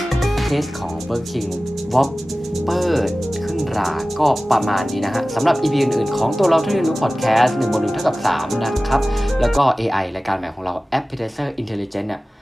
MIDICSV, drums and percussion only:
0, 0, Header, 1, 2, 480
1, 0, Start_track
1, 0, Tempo, 517241
1, 449, Time_signature, 4, 2, 24, 8
1, 8884, End_track
2, 0, Start_track
2, 0, Title_t, "Drums"
2, 105, Note_on_c, 9, 82, 56
2, 106, Note_on_c, 9, 37, 97
2, 107, Note_on_c, 9, 61, 66
2, 198, Note_off_c, 9, 82, 0
2, 199, Note_off_c, 9, 37, 0
2, 200, Note_off_c, 9, 61, 0
2, 206, Note_on_c, 9, 37, 93
2, 206, Note_on_c, 9, 46, 67
2, 206, Note_on_c, 9, 82, 111
2, 207, Note_on_c, 9, 60, 52
2, 298, Note_off_c, 9, 37, 0
2, 299, Note_off_c, 9, 46, 0
2, 299, Note_off_c, 9, 82, 0
2, 300, Note_off_c, 9, 60, 0
2, 345, Note_on_c, 9, 82, 58
2, 347, Note_on_c, 9, 60, 55
2, 349, Note_on_c, 9, 38, 73
2, 438, Note_off_c, 9, 82, 0
2, 439, Note_off_c, 9, 60, 0
2, 442, Note_off_c, 9, 38, 0
2, 448, Note_on_c, 9, 82, 75
2, 541, Note_off_c, 9, 82, 0
2, 587, Note_on_c, 9, 82, 48
2, 680, Note_off_c, 9, 82, 0
2, 690, Note_on_c, 9, 82, 79
2, 783, Note_off_c, 9, 82, 0
2, 824, Note_on_c, 9, 82, 46
2, 917, Note_off_c, 9, 82, 0
2, 930, Note_on_c, 9, 82, 66
2, 1023, Note_off_c, 9, 82, 0
2, 1067, Note_on_c, 9, 82, 51
2, 1160, Note_off_c, 9, 82, 0
2, 1168, Note_on_c, 9, 82, 85
2, 1261, Note_off_c, 9, 82, 0
2, 1307, Note_on_c, 9, 82, 51
2, 1400, Note_off_c, 9, 82, 0
2, 1407, Note_on_c, 9, 82, 73
2, 1500, Note_off_c, 9, 82, 0
2, 1546, Note_on_c, 9, 82, 45
2, 1638, Note_off_c, 9, 82, 0
2, 1649, Note_on_c, 9, 82, 83
2, 1741, Note_off_c, 9, 82, 0
2, 1784, Note_on_c, 9, 82, 49
2, 1876, Note_off_c, 9, 82, 0
2, 1886, Note_on_c, 9, 82, 76
2, 1978, Note_off_c, 9, 82, 0
2, 2025, Note_on_c, 9, 82, 51
2, 2117, Note_off_c, 9, 82, 0
2, 2127, Note_on_c, 9, 82, 103
2, 2220, Note_off_c, 9, 82, 0
2, 2266, Note_on_c, 9, 82, 56
2, 2359, Note_off_c, 9, 82, 0
2, 2367, Note_on_c, 9, 82, 78
2, 2460, Note_off_c, 9, 82, 0
2, 2508, Note_on_c, 9, 82, 52
2, 2601, Note_off_c, 9, 82, 0
2, 2612, Note_on_c, 9, 82, 84
2, 2705, Note_off_c, 9, 82, 0
2, 2746, Note_on_c, 9, 82, 50
2, 2839, Note_off_c, 9, 82, 0
2, 2852, Note_on_c, 9, 82, 64
2, 2945, Note_off_c, 9, 82, 0
2, 2990, Note_on_c, 9, 82, 49
2, 3083, Note_off_c, 9, 82, 0
2, 3088, Note_on_c, 9, 82, 84
2, 3181, Note_off_c, 9, 82, 0
2, 3227, Note_on_c, 9, 82, 49
2, 3320, Note_off_c, 9, 82, 0
2, 3329, Note_on_c, 9, 82, 71
2, 3422, Note_off_c, 9, 82, 0
2, 3466, Note_on_c, 9, 82, 44
2, 3559, Note_off_c, 9, 82, 0
2, 3571, Note_on_c, 9, 82, 84
2, 3664, Note_off_c, 9, 82, 0
2, 3707, Note_on_c, 9, 82, 49
2, 3800, Note_off_c, 9, 82, 0
2, 3807, Note_on_c, 9, 82, 74
2, 3900, Note_off_c, 9, 82, 0
2, 3948, Note_on_c, 9, 82, 52
2, 4041, Note_off_c, 9, 82, 0
2, 4050, Note_on_c, 9, 82, 102
2, 4142, Note_off_c, 9, 82, 0
2, 4186, Note_on_c, 9, 82, 56
2, 4279, Note_off_c, 9, 82, 0
2, 4289, Note_on_c, 9, 82, 77
2, 4382, Note_off_c, 9, 82, 0
2, 4429, Note_on_c, 9, 82, 51
2, 4521, Note_off_c, 9, 82, 0
2, 4534, Note_on_c, 9, 82, 76
2, 4627, Note_off_c, 9, 82, 0
2, 4666, Note_on_c, 9, 82, 48
2, 4759, Note_off_c, 9, 82, 0
2, 4771, Note_on_c, 9, 82, 63
2, 4864, Note_off_c, 9, 82, 0
2, 4909, Note_on_c, 9, 82, 53
2, 5002, Note_off_c, 9, 82, 0
2, 5007, Note_on_c, 9, 82, 85
2, 5100, Note_off_c, 9, 82, 0
2, 5148, Note_on_c, 9, 82, 51
2, 5240, Note_off_c, 9, 82, 0
2, 5248, Note_on_c, 9, 82, 72
2, 5341, Note_off_c, 9, 82, 0
2, 5386, Note_on_c, 9, 82, 46
2, 5479, Note_off_c, 9, 82, 0
2, 5492, Note_on_c, 9, 82, 84
2, 5585, Note_off_c, 9, 82, 0
2, 5627, Note_on_c, 9, 82, 50
2, 5719, Note_off_c, 9, 82, 0
2, 5729, Note_on_c, 9, 82, 71
2, 5822, Note_off_c, 9, 82, 0
2, 5868, Note_on_c, 9, 82, 52
2, 5961, Note_off_c, 9, 82, 0
2, 5971, Note_on_c, 9, 82, 106
2, 6064, Note_off_c, 9, 82, 0
2, 6110, Note_on_c, 9, 82, 54
2, 6203, Note_off_c, 9, 82, 0
2, 6213, Note_on_c, 9, 82, 75
2, 6306, Note_off_c, 9, 82, 0
2, 6353, Note_on_c, 9, 82, 52
2, 6445, Note_off_c, 9, 82, 0
2, 6456, Note_on_c, 9, 82, 81
2, 6549, Note_off_c, 9, 82, 0
2, 6588, Note_on_c, 9, 82, 47
2, 6681, Note_off_c, 9, 82, 0
2, 6695, Note_on_c, 9, 82, 63
2, 6788, Note_off_c, 9, 82, 0
2, 6833, Note_on_c, 9, 82, 50
2, 6926, Note_off_c, 9, 82, 0
2, 6931, Note_on_c, 9, 82, 84
2, 7024, Note_off_c, 9, 82, 0
2, 7070, Note_on_c, 9, 82, 51
2, 7163, Note_off_c, 9, 82, 0
2, 7171, Note_on_c, 9, 82, 73
2, 7264, Note_off_c, 9, 82, 0
2, 7310, Note_on_c, 9, 82, 44
2, 7403, Note_off_c, 9, 82, 0
2, 7414, Note_on_c, 9, 82, 88
2, 7506, Note_off_c, 9, 82, 0
2, 7549, Note_on_c, 9, 82, 49
2, 7641, Note_off_c, 9, 82, 0
2, 7649, Note_on_c, 9, 82, 76
2, 7742, Note_off_c, 9, 82, 0
2, 7788, Note_on_c, 9, 82, 53
2, 7881, Note_off_c, 9, 82, 0
2, 7892, Note_on_c, 9, 82, 102
2, 7985, Note_off_c, 9, 82, 0
2, 8028, Note_on_c, 9, 82, 55
2, 8120, Note_off_c, 9, 82, 0
2, 8130, Note_on_c, 9, 82, 76
2, 8223, Note_off_c, 9, 82, 0
2, 8271, Note_on_c, 9, 82, 54
2, 8364, Note_off_c, 9, 82, 0
2, 8375, Note_on_c, 9, 82, 82
2, 8467, Note_off_c, 9, 82, 0
2, 8507, Note_on_c, 9, 82, 48
2, 8600, Note_off_c, 9, 82, 0
2, 8615, Note_on_c, 9, 82, 64
2, 8708, Note_off_c, 9, 82, 0
2, 8751, Note_on_c, 9, 82, 53
2, 8844, Note_off_c, 9, 82, 0
2, 8850, Note_on_c, 9, 82, 87
2, 8884, Note_off_c, 9, 82, 0
2, 8884, End_track
0, 0, End_of_file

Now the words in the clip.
เคสของ Burger King w o p p e r ขึ้นราก็ประมาณนี้นะฮะสำหรับ EP อื่นๆ ของตัวเราที่เรียนรู้พอดแคสต์หนึ่งบนหนึ่งเท่ากับ3นะครับ แล้วก็ AI รายการใหม่ของเรา Appetizer Intelligence เนี่ย